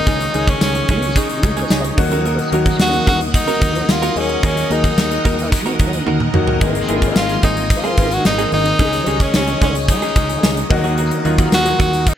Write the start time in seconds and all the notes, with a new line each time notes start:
Already playing: D#4 D#5 G#5
0.06 C#2 C#3 D#3 G#3 C#4 D#4 G#4 C#5 D#6, kick, closed hi-hat
0.21 muted clean electric guitar stroke, closed hi-hat
0.34 C#2 D#3 G#3 C#4 D#4 G#4, closed hi-hat
0.48 G#3 C#4 D#4 G#4, kick, closed hi-hat
0.61 C#2 C#4, muted clean electric guitar stroke, snare, tambourine
0.75 muted clean electric guitar stroke, closed hi-hat
0.89 C#2 G#3 C#4 D#4 G#4, kick, closed hi-hat
1.02 muted clean electric guitar stroke, closed hi-hat
1.15 C#3 G#3 C#4 D#4 G#4, kick, closed hi-hat
1.29 muted clean electric guitar stroke, closed hi-hat
1.43 C#2 G#3 C#4, muted clean electric guitar stroke, kick, closed hi-hat
1.57 G#3 C#4 D#4 G#4, closed hi-hat
1.70 C#2 G#3 C#4 D#4 G#4, snare, tambourine
1.84 muted clean electric guitar stroke, closed hi-hat
1.97 D#2 D#3 F#3 A#3 D#4 F#4 A#4 F#5, muted clean electric guitar stroke, kick, open hi-hat
2.12 A#3 D#4 F#4 A#4, closed hi-hat
2.25 A#3 D#4 F#4 A#4, closed hi-hat
2.39 muted clean electric guitar stroke, closed hi-hat
2.52 D#2 D#3 F#3 A#3 D#4 F#4 A#4, closed hi-hat
2.66 A#3 D#4 F#4 A#4, kick, closed hi-hat
2.79 D#2 F#4, snare, tambourine
2.93 muted clean electric guitar stroke, closed hi-hat
3.07 D#2 A#3 D#4 F#4 A#4, kick, closed hi-hat
3.20 muted clean electric guitar stroke, closed hi-hat
3.34 D#3 A#3 D#4, muted clean electric guitar stroke, kick, closed hi-hat
3.47 A#3 D#4 F#4 A#4, closed hi-hat
3.61 D#2 A#3 D#4 F#4 A#4, kick, closed hi-hat
3.75 muted clean electric guitar stroke, closed hi-hat
3.89 D#2 F4, muted clean electric guitar stroke, snare, tambourine
4.02 A#3 D#4 F#4 A#4, closed hi-hat
4.15 D#2 D#3 F#3 A#3 C#4 D#4 G#4, open hi-hat
4.29 muted clean electric guitar stroke, closed hi-hat
4.43 D#2 D#3 F#3 A#3 C#4 D#4 F#4 G#4 A#4, kick, closed hi-hat
4.57 muted clean electric guitar stroke, closed hi-hat
4.70 D#2 D#3 F#3 A#3 D#4 F#4 G#4 A#4, closed hi-hat
4.84 A#3 D#4 F#4 A#4, kick, closed hi-hat
4.97 D#2 D#3 A#3 D#4, muted clean electric guitar stroke, snare, tambourine
5.11 muted clean electric guitar stroke, closed hi-hat
5.25 D#2 A#3 D#4 F#4 A#4, kick, closed hi-hat
5.38 muted clean electric guitar stroke, closed hi-hat
5.51 D#3 A#3 D#4, muted clean electric guitar stroke, kick, closed hi-hat
5.66 A#3 D#4 F#4 A#4, closed hi-hat
5.79 D#2 A#3 D#4 F#4 A#4, kick, closed hi-hat
5.93 muted clean electric guitar stroke, closed hi-hat
6.06 D#2 A#3 D#4 F#4 A#4, high tom
6.20 muted clean electric guitar stroke, mid tom
6.33 D#2 D#3 F#3 A#3 D#4 F#4, muted clean electric guitar stroke, mid tom
6.47 A#3 D#4 F#4 A#4, floor tom
6.60 G#1 G#2 D#3 G#3 A#3 C4 D#4 G#4 G#5 C6, kick, closed hi-hat
6.74 muted clean electric guitar stroke, closed hi-hat
6.88 G#1 D#3 G#3 A#3 C4 E4 G#4, closed hi-hat
6.96 F4
7.02 D#3 A#3 C4 G#4, kick, closed hi-hat
7.15 G#1 G#2 D#3 G#3 F4, muted clean electric guitar stroke, snare, tambourine
7.29 muted clean electric guitar stroke, closed hi-hat
7.43 G#1 D#3 A#3 C4 D#4 G#4, kick, closed hi-hat
7.56 muted clean electric guitar stroke, closed hi-hat
7.70 G#2 D#3 G#3, muted clean electric guitar stroke, kick, closed hi-hat
7.84 D#3 A#3 C4 F4 G#4, closed hi-hat
7.97 G#1 D#3 G#3 A#3 C4 G#4, kick, closed hi-hat
8.11 F#4, muted clean electric guitar stroke, closed hi-hat
8.25 G#1 D#4, muted clean electric guitar stroke, snare, tambourine
8.38 D#3 A#3 C4 G#4, closed hi-hat
8.51 G#1 D#3 G#3 A#3 C4 D#4, muted clean electric guitar stroke, open hi-hat
8.66 muted clean electric guitar stroke, closed hi-hat
8.79 C#2 C#3 D#3 G#3 C#4 D#4 G#4 C#5 G#5 D#6, kick, closed hi-hat
8.93 muted clean electric guitar stroke, closed hi-hat
9.06 C#2 D#3 G#3 C#4 D#4 G#4, closed hi-hat
9.20 G#3 C#4 D#4 G#4, kick, closed hi-hat
9.33 C#2 C#3 G#3 C#4, muted clean electric guitar stroke, snare, tambourine
9.48 muted clean electric guitar stroke, closed hi-hat
9.61 C#2 G#3 C#4 D#4 G#4, kick, closed hi-hat
9.75 muted clean electric guitar stroke, closed hi-hat
9.88 C#3 G#3 C#4 D#4, muted clean electric guitar stroke, kick, closed hi-hat
10.02 G#3 C#4 D#4 G#4, closed hi-hat
10.15 C#2 G#3 C#4 D#4 G#4, kick, closed hi-hat
10.29 muted clean electric guitar stroke, closed hi-hat
10.43 C#2 G#3 C#4 D#4 G#4, snare, tambourine
10.57 muted clean electric guitar stroke, closed hi-hat
10.70 D#2 D#3 F#3 A#3 D#4 F#4 A#4 A#5, muted clean electric guitar stroke, kick, open hi-hat
10.84 F#3 A#3 D#4 F#4, closed hi-hat
10.97 F#3 A#3 D#4 F#4, closed hi-hat
11.11 muted clean electric guitar stroke, closed hi-hat
11.24 D#2 D#3 F#3 A#3 D#4 F4 F#4, closed hi-hat
11.38 F#3 A#3 D#4 F#4, kick, closed hi-hat
11.52 D#2 D#3 A#3 D#4 F#4, muted clean electric guitar stroke, snare, tambourine
11.65 muted clean electric guitar stroke, closed hi-hat
11.79 D#2 F#3 A#3 D#4 F#4, kick, closed hi-hat
11.93 muted clean electric guitar stroke, closed hi-hat
12.06 D#3 A#3 D#4, muted clean electric guitar stroke, kick, closed hi-hat